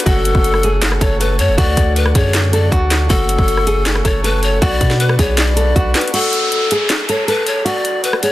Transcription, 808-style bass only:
0.06 F#1
0.35 F#1
1.01 F#1
1.39 F#2
1.49 F#1
1.58 D2
1.77 D2
2.15 F#2
2.72 D2
3.10 F#1
3.39 F#1
4.05 F#1
4.62 B1
4.81 B2
5.19 B1
5.76 B1

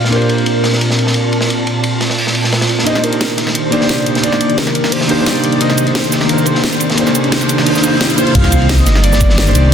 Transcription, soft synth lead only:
Already playing: F5
0.12 A#4
2.87 D#5
3.04 A#4
3.55 C5
3.72 D5
4.24 D5
4.58 A#4
4.92 C5
5.26 D5
5.61 D#5
5.87 C5
6.12 G4
6.29 A#4
6.47 C5
8.18 C5
8.35 F5
8.69 D#5
9.04 D5
9.38 D5

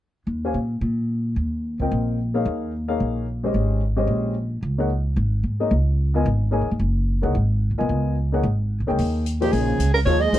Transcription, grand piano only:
0.45 C#4 G4 C5 F5 G#5
1.80 C4 F4 A#4 D#5 G5
2.34 A#3 D#4 G#4 C#5 F5
2.88 A#3 D#4 G#4 C#5 F5
3.44 G#3 C#4 G4 C5 D#5
3.97 G#3 C#4 G4 C5 D#5
4.78 A#3 D#4 G#4 C#5 F#5
5.60 A#3 D#4 G#4 C#5 D#5
6.14 B3 F4 A#4 D#5 G#5
6.51 A#3 D#4 G#4 C#5 G#5
7.22 A#3 D#4 G#4 C#5 F#5
7.78 B3 F4 A#4 D#5 G#5
8.32 A#3 D#4 G#4 C#5 F#5
8.87 A#3 D#4 G#4 C#5 G5
9.41 F3 A#3 D#4 G#4 C5
10.06 F3 A#3 D#4 G#4 C5
10.33 F3 A#3 D#4 G#4 C5

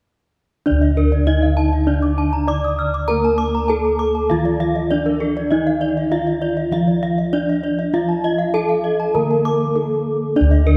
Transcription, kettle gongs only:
0.66 D4
0.71 D2
1.27 D#4
2.48 D#4
3.10 A#4
3.70 D#4
4.30 D#3
4.91 D#4
5.52 D#4
6.11 D#4
6.72 F3
7.33 D#4
7.94 F4
8.54 D#4
9.15 D3
9.75 D#4
10.36 D4
10.41 D2

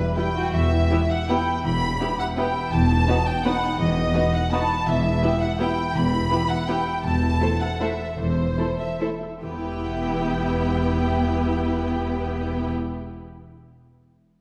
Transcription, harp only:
Already playing: E3 G3 E4 G4 B4
0.17 B4
0.36 E4
0.54 E3
0.72 E4
0.91 G4
1.10 E5
1.29 B5
1.47 E5
1.65 E3
1.82 E4
2.00 G4
2.19 E5
2.38 B5
2.56 E5
2.73 E3
2.90 D#4
3.08 F#4
3.27 D#5
3.45 B5
3.63 D#5
3.79 E3
3.96 D#4
4.15 F#4
4.33 D#5
4.52 B5
4.70 D#5
4.87 E3
5.04 E4
5.23 G4
5.41 E5
5.60 B5
5.78 E5
5.95 E3
6.12 E4
6.31 G4
6.50 E5
6.68 B5
6.86 E5
7.04 E3
7.22 E4
7.41 A4
7.61 E5
7.80 C6
8.00 E5
8.18 E3
8.37 E4
8.58 A4
8.79 E5
9.01 C6
9.22 E5
9.43 E3
9.51 B3
9.58 E4
9.64 B4
9.71 E5

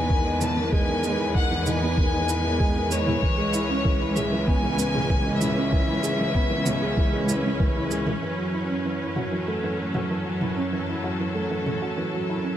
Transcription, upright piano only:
Already playing: D#3 E3 G#3 B3 D#4 E4
0.10 D#3
0.26 D#4
0.42 E4
0.57 D#3
0.72 G#3
0.88 D#3
1.04 G#3
1.19 E4
1.35 D#3
1.51 E3
1.67 D#4
1.82 B3
1.98 D#3
2.13 D#4
2.29 E4
2.45 D#3
2.60 G#3
2.76 D#3
2.91 G#3
3.07 E4
3.22 E3
3.38 G#3
3.54 E4
3.70 C#4
3.85 E3
4.01 E4
4.16 G#4
4.32 E3
4.47 B3
4.63 E3
4.79 B3
4.94 G#4
5.10 E3
5.26 G#3
5.41 E4
5.57 C#4
5.72 E3
5.88 E4
6.03 G#4
6.19 E3
6.35 B3
6.50 E3
6.66 B3
6.82 G#4
6.98 E3
7.13 G#3
7.29 E4
7.44 C#4
7.60 E3
7.76 E4
7.91 G#4
8.07 E3
8.22 E3
8.38 F#3
8.54 E4
8.70 C#4
8.85 E3
9.01 E4
9.16 F#4
9.32 E3
9.48 A3
9.64 E3
9.79 A3
9.95 F#4
10.11 E3
10.26 F#3
10.41 E4
10.57 C#4
10.73 E3
10.89 E4
11.04 F#4
11.20 E3
11.35 A3
11.51 E3
11.66 A3
11.82 F#4
11.98 E3
12.13 F#3
12.29 E4
12.44 C#4

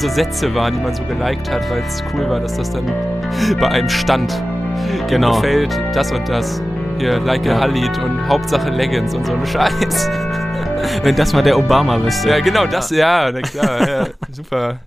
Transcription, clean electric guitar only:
Already playing: A2 D3 E4
0.05 D2
0.40 A2
0.76 A2
1.11 D3
1.47 E4
1.81 D3
2.17 A#2
2.52 F3
2.87 A#3
3.23 D4
3.58 A#4
3.93 D4
4.29 A#2
4.64 F3
4.99 A#3
5.35 D4
5.71 A#4
6.06 D4
6.41 F#2
6.76 C#3
7.13 F#3
7.47 A3
7.82 F#4
8.18 A3
8.53 F#2
8.88 C#3
9.24 F#3
9.60 A3
9.95 F#4
10.30 A3
10.65 G2
11.00 D3
11.36 G3
11.71 B3
12.07 G4
12.42 B3

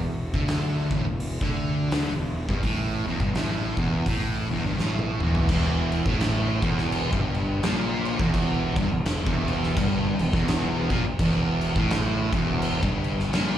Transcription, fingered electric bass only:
Already playing: E1
0.33 D2
0.91 A1
1.04 E1
1.41 D2
1.91 D2
2.12 E1
2.48 G1
2.63 A1
3.04 E1
3.20 G1
3.34 A1
3.77 E1
4.06 A1
4.47 E1
4.62 G1
4.76 A1
5.18 E1
5.49 E1
6.05 A1
6.62 E1
7.12 G1
7.62 A#1
8.19 E1
8.76 G1
8.90 E1
9.26 E1
9.77 G1
10.18 E1
10.33 E1
10.90 A#1
11.04 muted fingered electric bass stroke
11.19 E1
11.75 A1
12.32 E1
12.82 G1
13.33 A#1

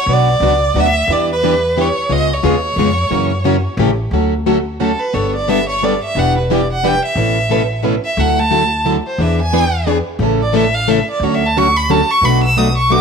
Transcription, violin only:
Already playing: C#5
0.13 D5
0.80 E5
1.12 D5
1.32 B4
1.81 C#5
2.12 D#5
2.33 C#5
4.81 A4
5.00 B4
5.14 C#5
5.35 D5
5.49 E5
5.69 C#5
5.84 D5
6.04 E5
6.19 F#5
6.38 B4
6.52 D5
6.73 F#5
6.86 G5
7.05 E5
8.05 E5
8.20 F#5
8.39 A5
9.07 C5
9.21 E5
9.42 G#5
10.42 D5
10.55 E5
10.74 F5
10.90 E5
11.11 D5
11.23 C#5
11.34 E5
11.46 A5
11.58 C#6
11.76 B5
11.91 A5
12.10 C#6
12.25 B5
12.44 E6
12.58 D#6
12.78 C#6
12.92 D6

